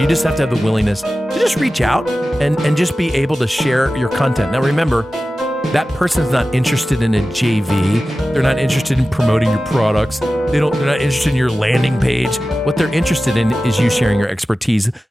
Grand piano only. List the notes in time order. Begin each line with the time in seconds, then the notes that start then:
Already playing: A4
0.00 G3 A#3 D#4 A#4
0.25 D#5
0.29 D#4
1.03 G3 A#3 D#4 D#5
1.29 C4 C5
1.81 F3 D4 E4
2.05 B3 B4
2.57 A3 A4
3.58 A3 A4
3.86 A3 D4 E4
4.11 B3 B4
4.37 E4 E5
5.13 E4 E5
5.38 C4 C5
6.15 A3 B3 C4 F4 B4
6.66 A3 A4
7.15 A3 C4 F4
7.70 A3 A4
8.18 G3 A#3 D#4 A#4
8.43 D#4 D#5
9.20 D#4 D#5
9.46 C4 C5
10.21 F3 B3 D4 E4 B4
10.71 A3 A4
11.74 G3 G4
12.25 A3 A4
12.49 D4 D5
12.75 A3 D4 E4
13.01 C4 C5
13.26 C4 C5
13.52 A3 D4 E4 A4
13.77 B3 B4
14.02 C4 C5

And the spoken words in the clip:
You just have to have the willingness to just reach out and and just be able to share your content. Now, remember, that person's not interested in a JV. They're not interested in promoting your products. They don't. They're not interested in your landing page. What they're interested in is you sharing your expertise,